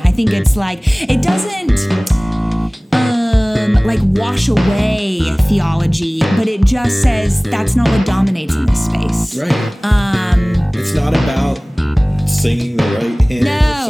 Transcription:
0.05 kick
0.27 G2, closed hi-hat, tambourine
0.46 kick, closed hi-hat, tambourine
0.68 closed hi-hat, tambourine
0.87 kick, closed hi-hat
1.09 G1, closed hi-hat, tambourine
1.28 snare, closed hi-hat, tambourine
1.50 closed hi-hat, tambourine
1.69 G2, kick, closed hi-hat
1.91 snare, closed hi-hat, tambourine
2.10 A1, kick, closed hi-hat, tambourine
2.32 closed hi-hat, tambourine
2.51 closed hi-hat
2.73 closed hi-hat, tambourine
2.92 A2, snare, closed hi-hat, tambourine
3.14 closed hi-hat, tambourine
3.33 kick
3.55 A2, closed hi-hat, tambourine
3.74 kick, closed hi-hat, tambourine
3.96 G1, closed hi-hat, tambourine
4.15 G2, closed hi-hat
4.37 B1, closed hi-hat, tambourine
4.57 snare, closed hi-hat, tambourine
4.78 B1, closed hi-hat, tambourine
4.98 closed hi-hat
5.19 D2, closed hi-hat, tambourine
5.39 G1, kick, closed hi-hat, tambourine
5.61 closed hi-hat, tambourine
5.80 closed hi-hat
6.02 muted slap bass stroke, closed hi-hat, tambourine
6.21 G2, snare, closed hi-hat, tambourine
6.43 closed hi-hat, tambourine
6.63 kick
6.84 G2, closed hi-hat, tambourine
7.03 kick, closed hi-hat, tambourine
7.25 G1, closed hi-hat, tambourine
7.44 G2, closed hi-hat
7.66 C2, closed hi-hat, tambourine
7.86 snare, closed hi-hat, tambourine
8.08 B1, closed hi-hat, tambourine
8.27 closed hi-hat
8.49 D2, closed hi-hat, tambourine
8.68 A1, kick, closed hi-hat, tambourine
8.90 closed hi-hat, tambourine
9.09 closed hi-hat
9.31 closed hi-hat, tambourine
9.50 A2, snare, closed hi-hat, tambourine
9.72 closed hi-hat, tambourine
9.91 kick
10.13 A2, closed hi-hat, tambourine
10.32 kick, closed hi-hat, tambourine
10.54 G1, closed hi-hat, tambourine
10.73 G2, closed hi-hat
10.95 B1, closed hi-hat, tambourine
11.14 snare, closed hi-hat, tambourine
11.36 B1, closed hi-hat, tambourine
11.56 closed hi-hat
11.77 D2, closed hi-hat, tambourine
11.96 G1, kick, closed hi-hat, tambourine
12.19 closed hi-hat, tambourine
12.38 closed hi-hat
12.60 muted slap bass stroke, closed hi-hat, tambourine
12.79 G2, snare, closed hi-hat, tambourine
13.01 snare, closed hi-hat, tambourine
13.20 kick, closed hi-hat
13.42 G2, closed hi-hat, tambourine
13.61 kick, closed hi-hat, tambourine

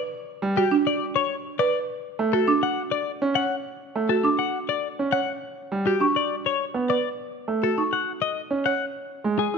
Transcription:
0.42 G3
0.57 F#4 G4
0.71 D4
0.87 D5
1.16 C#5
1.59 B4 D5
2.19 A3
2.33 F#4 A4
2.48 D4 D6
2.63 F#5
2.92 D5
3.22 C#4
3.35 C#5 F#5
3.95 A3
4.09 F#4 A4
4.24 D4 D6
4.39 F#5
4.69 D5
4.99 C#4
5.12 C#5 F#5
5.72 G3
5.86 F#4 G4
6.00 D4 C#6
6.16 D5
6.46 C#5
6.74 B3
6.89 B4 D5
7.48 A3
7.63 F#4 A4
7.78 D#4 C#6
7.93 F#5
8.22 D#5
8.51 C#4
8.66 C#5 F#5
9.24 G#3
9.39 G#4
9.54 E4

